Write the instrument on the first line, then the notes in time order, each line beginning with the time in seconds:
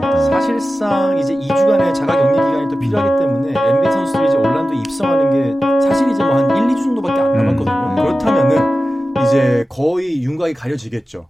kora
Already playing: B3 D#4
0.03 C#4
0.32 E4
0.91 C#4
1.50 C#4
1.79 E4
2.08 C#4
2.37 E4
2.97 C#4
3.55 C#4
3.85 E4
4.14 C#4
4.44 E4
5.03 C#4
5.61 C#4
5.90 E4
6.20 C#4
6.49 E4
7.08 C#4
7.67 B3
7.97 D#4
8.27 C#4
8.56 E4
9.16 C#4